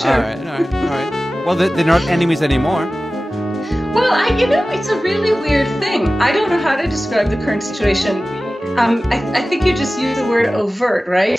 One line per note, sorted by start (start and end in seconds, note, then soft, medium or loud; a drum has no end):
0.00 0.17 E4 medium
0.00 0.14 G#4 medium
0.00 snare soft
0.11 0.44 C#2 medium
0.11 0.20 A3 medium
0.11 0.20 C#4 medium
0.11 0.71 F#4 medium
0.11 kick medium
0.15 0.73 C#4 medium
0.32 0.40 A3 medium
0.32 0.42 C#4 medium
0.32 snare soft
0.44 snare soft
0.52 0.60 A3 soft
0.52 0.59 C#4 soft
0.63 snare soft
0.70 0.92 F#2 loud
0.70 0.92 C#4 medium
0.70 0.89 F#4 loud
0.70 kick medium
0.90 1.00 A3 medium
0.90 1.01 C#4 medium
0.90 1.10 E4 medium
0.90 1.09 G#4 loud
0.90 snare soft
1.10 1.32 C#2 medium
1.10 1.34 F#4 medium
1.10 1.34 A4 loud
1.10 snare soft
1.31 1.39 A3 medium
1.31 1.42 C#4 medium
1.31 1.52 G#4 medium
1.31 1.52 C5 loud
1.50 1.73 F#2 loud
1.50 1.74 A4 medium
1.50 1.77 C#5 loud
1.50 snare soft
1.72 1.80 A3 medium
1.72 1.81 C#4 medium
1.72 1.91 F#4 medium
1.72 1.93 A4 loud
1.72 snare soft
1.83 snare soft
1.91 2.23 C#2 loud
1.91 2.00 F#4 medium
1.91 kick medium
1.95 2.04 G#4 medium
1.95 2.04 A4 loud
2.03 2.32 F#4 medium
2.03 2.09 C5 loud
2.08 2.33 A4 loud
2.13 2.20 A3 medium
2.13 2.21 C#4 medium
2.13 snare soft
2.23 snare soft
2.30 2.38 A3 medium
2.30 2.39 C#4 medium
2.30 2.37 D#4 medium
2.30 2.40 F#4 medium
2.30 snare soft
2.36 2.48 D#4 medium
2.36 2.41 E4 medium
2.36 2.43 G#4 medium
2.41 2.50 F#4 medium
2.49 2.72 G#2 loud
2.49 2.69 D#4 loud
2.49 2.73 F#4 loud
2.49 kick loud
2.67 2.79 G#3 medium
2.67 2.88 E4 loud
2.67 2.92 G#4 loud
2.72 2.79 C4 medium
2.72 snare soft
2.87 3.12 D#2 medium
2.87 3.09 D#4 medium
2.87 3.12 A4 loud
2.92 snare soft
3.08 3.19 G#3 medium
3.08 3.24 E4 medium
3.08 3.29 G#4 loud
3.12 3.20 C4 medium
3.12 snare soft
3.25 3.66 D#4 medium
3.30 3.52 G#2 loud
3.30 3.70 F#4 loud
3.30 snare soft
3.52 3.59 G#3 medium
3.52 3.61 C4 medium
3.52 snare soft
3.63 4.24 D#4 medium
3.63 snare soft
3.68 4.02 D#2 loud
3.68 4.26 G#4 loud
3.68 kick medium
3.91 3.98 G#3 medium
3.91 4.00 C4 medium
3.91 snare soft
4.10 4.17 G#3 medium
4.10 4.19 C4 medium
4.10 snare soft
4.23 4.47 C#4 loud
4.23 4.45 F#4 loud
4.28 4.50 F#2 loud
4.28 kick medium
4.44 4.64 E4 medium
4.44 4.65 G#4 loud
4.50 4.58 A3 medium
4.50 4.57 C#4 medium
4.50 snare soft
4.62 4.81 F#4 medium
4.62 4.84 A4 loud
4.67 4.90 C#2 medium
4.67 snare soft
4.82 5.03 G#4 medium
4.82 5.03 C5 loud
4.90 4.97 A3 medium
4.90 4.97 C#4 medium
4.90 snare soft
5.03 5.29 F#2 loud
5.03 5.25 A4 loud
5.03 5.28 C#5 loud
5.09 snare soft
5.23 5.42 F#4 medium
5.23 5.44 A4 loud
5.30 5.37 A3 medium
5.30 5.38 C#4 medium
5.30 snare soft
5.39 5.86 F#4 medium
5.39 snare soft
5.45 5.79 C#2 loud
5.45 5.82 A4 loud
5.49 kick medium
5.68 5.75 A3 medium
5.68 5.77 C#4 medium
5.79 6.01 F#4 loud
5.79 snare soft
5.84 5.95 A3 medium
5.84 5.95 C#4 medium
5.84 6.01 D#4 medium
5.84 snare soft
6.02 6.26 G#2 loud
6.02 6.23 D#4 loud
6.02 6.24 F#4 loud
6.06 kick loud
6.22 6.32 G#3 medium
6.22 6.44 E4 medium
6.22 6.42 G#4 loud
6.27 6.35 C4 medium
6.27 snare soft
6.41 6.65 D#4 medium
6.41 6.64 A4 loud
6.45 6.67 D#2 medium
6.45 snare soft
6.58 snare soft
6.64 6.72 G#3 medium
6.68 6.75 C4 medium
6.68 snare soft
6.77 7.23 F#4 medium
6.77 snare soft
6.84 7.06 G#2 loud
6.84 7.22 D#4 medium
6.84 kick medium
6.84 snare soft
6.98 snare soft
7.04 7.12 G#3 medium
7.04 7.15 C4 medium
7.08 snare soft
7.18 7.78 D#4 medium
7.18 7.81 G#4 loud
7.18 snare soft
7.22 7.55 D#2 loud
7.26 kick medium
7.43 7.51 G#3 soft
7.43 7.53 C4 medium
7.43 snare soft
7.62 7.70 G#3 medium
7.62 7.72 C4 medium
7.62 snare soft
7.75 8.04 C#4 medium
7.75 snare soft
7.80 8.03 F#2 loud
7.80 8.03 F#4 loud
7.84 kick medium
8.01 8.11 A3 medium
8.01 8.11 C#4 medium
8.01 8.21 E4 loud
8.01 8.23 G#4 loud
8.05 snare soft
8.20 8.44 C#2 medium
8.20 8.42 F#4 medium
8.20 8.42 A4 loud
8.25 snare soft
8.40 8.51 A3 medium
8.40 8.52 C#4 medium
8.40 8.60 G#4 medium
8.40 8.59 C5 loud
8.60 8.84 F#2 loud
8.60 8.84 A4 loud
8.60 8.80 C#5 medium
8.65 snare soft
8.79 9.01 F#4 medium
8.79 8.99 A4 loud
8.84 8.91 A3 medium
8.84 8.92 C#4 medium
8.84 snare soft
8.96 9.22 A4 loud
8.96 snare soft
9.02 9.34 C#2 loud
9.02 9.24 F#4 medium
9.02 kick medium
9.20 9.29 A3 medium
9.20 9.44 E4 medium
9.20 9.42 G#4 loud
9.25 9.31 C#4 medium
9.25 snare soft
9.35 snare soft
9.41 9.48 A3 medium
9.41 9.49 C#4 medium
9.41 9.48 D#4 medium
9.41 9.49 F#4 medium
9.46 9.51 D#4 medium
9.46 9.50 E4 medium
9.46 9.58 F#4 medium
9.46 snare soft
9.50 9.52 C#4 soft
9.56 9.82 G#2 loud
9.56 9.81 D#4 medium
9.56 9.81 F#4 loud
9.62 kick loud
9.79 9.86 G#3 medium
9.79 9.89 C4 medium
9.79 9.99 E4 medium
9.79 10.02 G#4 loud
9.84 snare soft
9.98 10.22 D#2 medium
9.98 10.21 D#4 medium
9.98 10.22 A4 loud
10.04 snare soft
10.19 10.28 G#3 medium
10.19 10.29 C4 medium
10.19 10.39 E4 medium
10.19 10.42 G#4 loud
10.24 snare soft
10.38 10.60 G#2 loud
10.38 10.62 D#4 medium
10.38 10.62 F#4 medium
10.43 snare soft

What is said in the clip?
Sure. all right, all right, all right. Well, they're, they're not enemies anymore. Well, I, you know, it's a really weird thing. I don't know how to describe the current situation. Um, I, I think you just use the word overt, right?